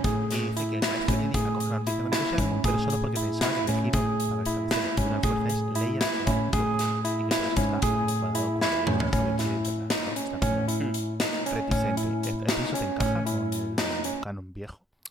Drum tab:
HH |x-x-x-x-x-|x-x-x-x-x-|x-x-x-x-x-|x-x-x-x-x-|
SD |--o---o---|------o---|------o---|------o---|
T2 |----------|----------|----------|----------|
FT |----------|----------|----------|----------|
BD |o-------o-|o-------o-|o---------|o-------o-|

HH |x-x-x-x-x-|x-x-x-x-x-|x-x-x-----|x-x-x-x-x-|
SD |------o---|--o---o---|------o---|--o---o---|
T2 |----------|----------|--------o-|----------|
FT |----------|----------|---------o|----------|
BD |o-------o-|o-------o-|o---------|o---------|

HH |x-x-x-x-x-|x-x-x-x-x-|x-x-x-x-x-|
SD |------o---|------o---|------o---|
T2 |----------|----------|----------|
FT |----------|----------|----------|
BD |o---------|o---------|o---------|